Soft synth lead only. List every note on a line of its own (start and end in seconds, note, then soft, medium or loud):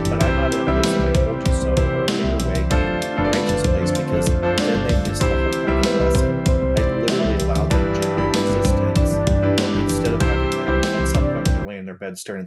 0.84 1.17 B4 medium
1.15 1.45 C5 medium
1.46 2.10 C5 loud
2.09 2.55 E5 loud
3.35 3.68 B4 medium
3.66 3.97 C5 medium
3.97 4.61 C5 loud
4.60 5.06 D5 loud
5.85 6.14 B4 medium
6.17 6.30 C5 medium
6.48 7.11 C5 loud
7.09 7.56 E5 loud
8.35 8.68 B4 medium
8.66 8.99 C5 loud
8.97 9.61 D5 loud
9.60 10.06 B4 loud
10.84 11.17 C5 medium
11.15 11.46 D5 loud